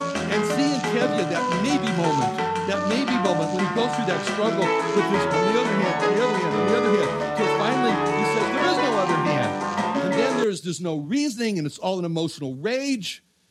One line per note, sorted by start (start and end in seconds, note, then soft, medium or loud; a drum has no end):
0.00 0.11 E2 medium
0.00 0.26 C#4 medium
0.00 0.26 C#5 medium
0.00 0.26 C#6 medium
0.14 0.95 E2 loud
0.14 high conga loud
0.14 high timbale medium
0.14 low timbale medium
0.14 short guiro medium
0.14 maracas medium
0.32 0.46 G#3 medium
0.32 0.46 G#4 medium
0.32 0.46 G#5 medium
0.32 high conga medium
0.32 high timbale medium
0.32 short guiro medium
0.32 claves medium
0.32 maracas soft
0.49 0.78 D3 medium
0.49 0.78 D4 medium
0.49 0.78 D5 medium
0.49 high conga soft
0.49 high timbale medium
0.49 long guiro medium
0.49 maracas medium
0.67 high conga soft
0.67 maracas medium
0.83 0.98 G#3 medium
0.83 0.98 G#4 medium
0.83 0.98 G#5 medium
0.83 high conga medium
0.83 high timbale medium
0.83 low timbale soft
0.83 short guiro medium
0.83 claves medium
0.83 maracas medium
1.01 1.33 B1 loud
1.01 1.29 D3 medium
1.01 1.29 D4 medium
1.01 1.29 D5 medium
1.01 high conga medium
1.01 short guiro medium
1.01 maracas soft
1.18 high conga soft
1.18 high timbale medium
1.18 long guiro medium
1.18 maracas medium
1.35 1.51 C#2 medium
1.35 1.64 B3 medium
1.35 1.64 B4 medium
1.35 1.64 B5 medium
1.35 high conga soft
1.35 high timbale medium
1.35 maracas medium
1.52 2.33 D2 loud
1.52 high conga medium
1.52 high timbale loud
1.52 low timbale medium
1.52 short guiro medium
1.52 claves medium
1.52 maracas medium
1.69 1.98 F#3 medium
1.69 1.98 F#4 medium
1.69 1.98 F#5 medium
1.69 high conga medium
1.69 short guiro medium
1.69 maracas soft
1.87 high conga soft
1.87 high timbale medium
1.87 long guiro medium
1.87 claves medium
1.87 maracas medium
2.04 2.18 A3 medium
2.04 2.18 A4 medium
2.04 2.18 A5 medium
2.04 high conga soft
2.04 high timbale medium
2.04 maracas medium
2.21 2.35 F#3 medium
2.21 2.35 F#4 medium
2.21 2.36 F#5 medium
2.21 high conga medium
2.21 low timbale medium
2.21 short guiro medium
2.21 maracas medium
2.38 2.86 F#2 loud
2.38 2.67 A3 medium
2.38 2.67 A4 medium
2.38 2.67 A5 medium
2.38 low conga medium
2.38 high timbale medium
2.38 short guiro medium
2.38 claves medium
2.38 maracas soft
2.55 high conga soft
2.55 low conga medium
2.55 high timbale medium
2.55 long guiro medium
2.55 maracas medium
2.73 3.01 D4 medium
2.73 3.01 D5 medium
2.73 3.02 D6 medium
2.73 high conga soft
2.90 3.70 G2 medium
2.90 high conga medium
2.90 high timbale medium
2.90 low timbale medium
2.90 short guiro medium
2.90 maracas medium
3.07 3.21 F3 medium
3.07 3.22 F4 medium
3.07 3.22 F5 medium
3.07 high conga medium
3.07 high timbale medium
3.07 short guiro medium
3.07 claves medium
3.07 maracas soft
3.24 3.53 D3 medium
3.24 3.53 D4 medium
3.24 3.53 D5 medium
3.24 high conga soft
3.24 high timbale medium
3.24 long guiro medium
3.24 maracas medium
3.42 high conga soft
3.42 maracas medium
3.59 3.73 F3 medium
3.59 3.73 F4 medium
3.59 3.73 F5 medium
3.59 high conga medium
3.59 high timbale medium
3.59 low timbale soft
3.59 short guiro medium
3.59 claves medium
3.59 maracas medium
3.76 4.08 D2 loud
3.76 4.04 D3 medium
3.76 4.04 D4 medium
3.76 4.05 D5 medium
3.76 high conga medium
3.76 short guiro medium
3.76 maracas soft
3.93 high conga soft
3.93 high timbale medium
3.93 long guiro medium
3.93 maracas medium
4.10 4.26 B1 medium
4.10 4.39 G3 medium
4.10 4.39 G4 medium
4.10 4.39 G5 medium
4.10 high conga soft
4.10 high timbale medium
4.27 5.08 A1 medium
4.27 high conga loud
4.27 high timbale loud
4.27 low timbale medium
4.27 short guiro medium
4.27 claves medium
4.27 maracas medium
4.45 4.59 E3 medium
4.45 4.59 E4 medium
4.45 4.60 E5 medium
4.45 high conga medium
4.45 short guiro medium
4.45 maracas soft
4.62 4.90 E3 medium
4.62 5.28 C#4 medium
4.62 5.28 E4 medium
4.62 4.79 A4 loud
4.62 high conga soft
4.62 low agogo loud
4.62 long guiro medium
4.62 claves medium
4.62 maracas medium
4.79 5.08 E3 medium
4.79 5.08 E4 medium
4.79 4.96 G#4 medium
4.79 5.08 A4 medium
4.79 maracas medium
4.96 5.05 F#4 loud
4.96 high conga loud
4.96 low timbale medium
4.96 low agogo medium
4.96 short guiro medium
4.96 maracas medium
5.13 5.61 E2 loud
5.13 5.42 C#3 medium
5.13 5.42 C#4 loud
5.13 5.22 G#4 medium
5.13 5.42 C#5 medium
5.13 low conga medium
5.13 low agogo loud
5.13 short guiro medium
5.13 claves medium
5.13 maracas soft
5.31 5.96 C#4 medium
5.31 5.96 E4 medium
5.31 5.63 A4 loud
5.31 high conga soft
5.31 low conga medium
5.31 long guiro medium
5.31 maracas medium
5.48 5.76 E3 medium
5.48 5.76 E4 medium
5.48 5.76 A4 medium
5.48 maracas medium
5.65 6.45 E2 medium
5.65 5.83 E3 medium
5.65 5.81 B4 medium
5.65 high conga medium
5.65 low timbale loud
5.65 low agogo medium
5.65 short guiro medium
5.65 maracas medium
5.82 5.97 D3 loud
5.82 5.97 D4 loud
5.82 5.99 C#5 loud
5.82 5.97 D5 medium
5.82 high conga medium
5.82 low agogo loud
5.82 short guiro medium
5.82 claves medium
5.82 maracas soft
5.99 6.28 D3 medium
5.99 6.28 G#3 medium
5.99 6.65 B3 medium
5.99 6.28 D4 medium
5.99 6.17 D4 medium
5.99 6.08 G#4 loud
5.99 6.28 D5 medium
5.99 long guiro medium
5.99 maracas medium
6.17 6.82 D4 medium
6.17 6.51 G#4 medium
6.17 6.49 B4 loud
6.17 high conga soft
6.17 low agogo medium
6.17 maracas medium
6.33 6.48 G#3 medium
6.33 6.48 G#4 medium
6.33 6.48 B4 medium
6.33 high conga medium
6.33 low timbale medium
6.33 low agogo loud
6.33 short guiro medium
6.33 claves medium
6.33 maracas medium
6.51 6.83 G#2 loud
6.51 6.79 D3 medium
6.51 6.79 E3 medium
6.51 6.79 D4 loud
6.51 7.16 G#4 medium
6.51 7.17 B4 medium
6.51 6.79 D5 medium
6.51 7.16 D5 loud
6.51 high conga medium
6.51 short guiro medium
6.51 maracas soft
6.68 low agogo medium
6.68 long guiro medium
6.68 maracas medium
6.85 7.01 E2 medium
6.85 7.14 G#3 medium
6.85 7.14 G#4 medium
6.85 7.14 B4 medium
6.85 maracas medium
7.02 7.83 D2 loud
7.02 7.21 E3 medium
7.02 high conga loud
7.02 low timbale medium
7.02 low agogo loud
7.02 short guiro medium
7.02 claves medium
7.02 maracas medium
7.20 7.48 D3 medium
7.20 7.48 D4 loud
7.20 7.48 D5 medium
7.20 high conga medium
7.20 short guiro medium
7.20 maracas soft
7.37 7.66 F#3 medium
7.37 8.03 E4 medium
7.37 7.73 F#4 medium
7.37 7.54 A4 loud
7.37 high conga soft
7.37 low agogo loud
7.37 long guiro medium
7.37 claves medium
7.37 maracas medium
7.54 7.82 F#3 medium
7.54 7.82 F#4 medium
7.54 7.72 G#4 medium
7.54 7.83 A4 medium
7.72 7.89 F#4 loud
7.72 high conga loud
7.72 low timbale medium
7.72 low agogo medium
7.72 short guiro medium
7.72 maracas medium
7.88 8.36 D2 loud
7.88 8.17 D3 medium
7.88 8.17 D4 medium
7.88 8.07 G#4 medium
7.88 8.17 D5 medium
7.88 low conga medium
7.88 low agogo loud
7.88 short guiro medium
7.88 claves medium
7.88 maracas soft
8.06 8.72 E4 medium
8.06 8.72 F#4 medium
8.06 8.41 A4 loud
8.06 high conga soft
8.06 low conga medium
8.06 long guiro medium
8.06 maracas medium
8.23 8.51 F#3 medium
8.23 8.51 F#4 medium
8.23 8.51 A4 medium
8.23 high conga soft
8.40 9.20 G1 loud
8.40 8.59 E3 medium
8.40 8.57 B4 medium
8.40 high conga loud
8.40 low timbale medium
8.40 low agogo medium
8.40 short guiro medium
8.40 maracas medium
8.57 8.71 D3 loud
8.57 8.71 D4 loud
8.57 8.67 C#5 loud
8.57 8.72 D5 medium
8.57 high conga medium
8.57 low agogo loud
8.57 short guiro medium
8.57 claves medium
8.57 maracas soft
8.75 9.03 D3 medium
8.75 9.03 G3 loud
8.75 9.03 D4 medium
8.75 8.93 D4 medium
8.75 9.40 F4 medium
8.75 8.84 B4 loud
8.75 9.03 D5 medium
8.75 high conga soft
8.75 long guiro medium
8.75 maracas medium
8.92 9.26 B3 medium
8.92 9.26 D4 medium
8.92 9.25 G4 medium
8.92 high conga soft
8.92 low agogo medium
8.92 maracas medium
9.09 9.23 F3 medium
9.09 9.23 F4 medium
9.09 9.23 G4 medium
9.09 high conga loud
9.09 low timbale medium
9.09 low agogo loud
9.09 short guiro medium
9.09 claves medium
9.09 maracas medium
9.25 9.74 G2 loud
9.25 9.54 D3 medium
9.25 9.55 F3 medium
9.25 9.92 B3 medium
9.25 9.54 D4 loud
9.25 9.92 D4 medium
9.25 9.66 G4 medium
9.25 9.54 D5 medium
9.25 high conga medium
9.25 short guiro medium
9.25 maracas soft
9.43 low agogo medium
9.43 long guiro medium
9.43 maracas medium
9.60 9.88 F3 medium
9.60 9.89 F4 medium
9.60 9.89 G4 medium
9.60 maracas medium
9.77 10.44 A2 medium
9.77 9.96 F3 medium
9.77 high conga loud
9.77 low timbale medium
9.77 low agogo loud
9.77 short guiro medium
9.77 claves medium
9.77 maracas medium
9.94 10.23 C#3 medium
9.94 10.23 C#4 medium
9.94 10.23 C#5 medium
9.94 high conga medium
9.94 short guiro medium
9.94 maracas soft
10.11 10.40 E3 medium
10.11 10.44 C#4 medium
10.11 10.44 E4 medium
10.11 10.29 A4 loud
10.11 high conga soft
10.11 low agogo loud
10.11 long guiro medium
10.11 claves medium
10.11 maracas medium
10.29 10.44 E3 medium
10.29 10.44 E4 medium
10.29 10.44 G#4 medium
10.29 10.44 A4 medium
10.29 high conga soft
10.29 maracas medium